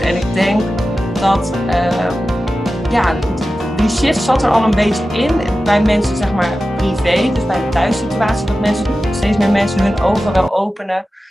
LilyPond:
<<
  \new Staff \with { instrumentName = "Reed electric piano" } { \time 4/4 \key bes \major \tempo 4 = 160 <f' bes' c'' d''>8 <f' bes' c'' d''>8 <f' bes' c'' d''>8 <f' bes' c'' d''>8 <f' bes' c'' d''>8 <f' bes' c'' d''>8 <f' bes' c'' d''>8 <f' bes' c'' d''>8 | <f' bes' c'' d''>8 <f' bes' c'' d''>8 <f' bes' c'' d''>8 <f' bes' c'' f''>8 <f' bes' c'' d''>8 <f' bes' c'' d''>8 <f' bes' c'' d''>8 <f' ges' bes' ees''>8~ | <f' ges' bes' ees''>8 <f' ges' bes' ees''>8 <f' ges' bes' ees''>8 <f' ges' bes' ees''>8 <f' ges' bes' ees''>8 <f' ges' bes' ees''>8 <f' ges' bes' ees''>8 <f' ges' bes' ees''>8 | <f' ges' bes' ees''>8 <f' ges' bes' ees''>8 <f' ges' bes' ees''>8 <f' ges' bes' ees''>8 <f' ges' bes' ees''>8 <f' ges' bes' ees''>8 <f' ges' bes' ees''>8 <f' ges' bes' ees''>8 |
<ees' g' c'' ees''>8 <ees' g' c'' ees''>8 <ees' g' c'' ees''>8 <ees' g' c'' ees''>8 <ees' g' c'' ees''>8 <ees' g' c'' ees''>8 <ees' g' c'' ees''>8 <ees' g' c'' ees''>8 | <ees' g' c'' ees''>8 <ees' g' c'' ees''>8 <ees' g' c'' ees''>8 <ees' g' c'' ees''>8 <ees' g' c'' ees''>8 <ees' g' c'' ees''>8 <ees' g' c'' ees''>8 <ees' g' c'' ees''>8 | <f' a' c'' f''>8 <f' a' c'' f''>8 <f' a' c'' f''>8 <f' a' c'' f''>8 <f' a' c'' f''>8 <f' a' c'' f''>8 <f' a' c'' f''>8 <f' a' c'' f''>8 | }
  \new Staff \with { instrumentName = "Clean electric guitar" } { \time 4/4 \key bes \major <bes f'>8 <bes g'>8 <c' a'>8 <a f'>4 <bes g'>8 <bes f'>8 <c' a'>8 | <bes g'>8 <c' a'>8 <d' bes'>8 <bes g'>4 <c' a'>8 <bes g'>8 <ees' bes'>8 | <bes ges'>8 <c' a'>8 <ees' bes'>8 <bes ges'>4 <bes ges'>8 <bes f'>8 <d' bes'>8 | <bes ges'>8 <a f'>8 <bes ges'>8 <a f'>4 <bes ges'>8 <ees' bes'>8 <d' bes'>8 |
<c' f'>8 <bes g'>8 <c' a'>8 <bes g'>4 <c' a'>8 <c' g'>8 <c' a'>8 | <c' g'>8 <c' a'>8 <ees' bes'>8 <bes g'>4 <c' a'>8 <c' g'>8 <d' bes'>8 | <a f'>8 <bes g'>8 <c' a'>8 <a f'>4 <bes g'>8 <a f'>8 <c' a'>8 | }
  \new Staff \with { instrumentName = "Twelve-string acoustic guitar" } { \time 4/4 \key bes \major <bes, d f c' d'>8 <f c' d'>8 <d f c' d'>8 <f c' d'>8 <bes, d f c' d'>8 <f c' d'>8 <d f c' d'>8 <f c' d'>8 | <bes, d f c' d'>8 <f c' d'>8 <d f c' d'>8 <f c' d'>8 <bes, d f c' d'>8 <f c' d'>8 <d f c' d'>8 <ges bes f'>8 | <ees ges bes f'>8 <ges bes f'>8 <ees ges bes f'>8 <ges bes f'>8 <ees ges bes f'>8 <ges bes f'>8 <ees ges bes f'>8 <ges bes f'>8 | <ees ges bes f'>8 <ges bes f'>8 <ees ges bes f'>8 <ges bes f'>8 <ees ges bes f'>8 <ges bes f'>8 <ees ges bes f'>8 <ges bes f'>8 |
<c g c' ees'>8 <g c' ees'>8 <c g c' ees'>8 <g c' ees'>8 <c g c' ees'>8 <g c' ees'>8 <c g c' ees'>8 <g c' ees'>8 | <c g c' ees'>8 <g c' ees'>8 <c g c' ees'>8 <g c' ees'>8 <c g c' ees'>8 <g c' ees'>8 <c g c' ees'>8 <g c' ees'>8 | <f, c f a c'>8 <f a c'>8 <c f a c'>8 <f a c'>8 <f, c f a c'>8 <f c'>8 <c f a c'>8 <f a c'>8 | }
  \new Staff \with { instrumentName = "Picked electric bass" } { \clef bass \time 4/4 \key bes \major bes,,8 bes,,8 bes,,8 bes,,8 bes,,8 bes,,8 bes,,8 a,,8 | bes,,8 bes,,8 bes,,8 bes,,8 bes,,8 bes,,8 bes,,8 ees,8~ | ees,8 ees,8 ees,8 ees,8 ees,8 ees,8 ees,8 d,8 | ees,8 ees,8 ees,8 ees,8 ees,8 ees,8 ees,8 bes,,8 |
c,8 c,8 c,8 c,8 c,8 c,8 c,8 bes,,8 | c,8 c,8 c,8 c,8 c,8 c,8 c,8 g,,8 | f,,8 f,,8 f,,8 f,,8 f,,8 f,,8 f,,8 g,,8 | }
  \new DrumStaff \with { instrumentName = "Drums" } \drummode { \time 4/4 <cymc bd>8 <hh bd>8 <hh sn>8 hh8 <hh bd>8 <hh bd>8 <hh sn>8 <hho bd>8 | hh8 <hh bd>8 <hh sn>8 hh8 <hh bd>8 <hh bd>8 <hh sn>8 <hho bd>8 | <hh bd>8 <hh bd>8 <hh sn>8 hh8 <hh bd>8 <hh bd>8 <hh sn>8 <hho bd>8 | hh8 <hh bd>8 <hh sn>8 hh8 <hh bd>8 <hh bd>8 <hh sn>8 <hho bd>8 |
<hh bd>8 <hh bd>8 <hh sn>8 hh8 <hh bd>8 <hh bd>8 <hh sn>8 <hho bd>8 | hh8 <hh bd>8 <hh sn>8 hh8 <hh bd>8 <hh bd>8 <hh sn>8 <hho bd>8 | <hh bd>8 <hh bd>8 <hh sn>8 hh8 <hh bd>8 <hh bd>8 <hh sn>8 <hho bd>8 | }
>>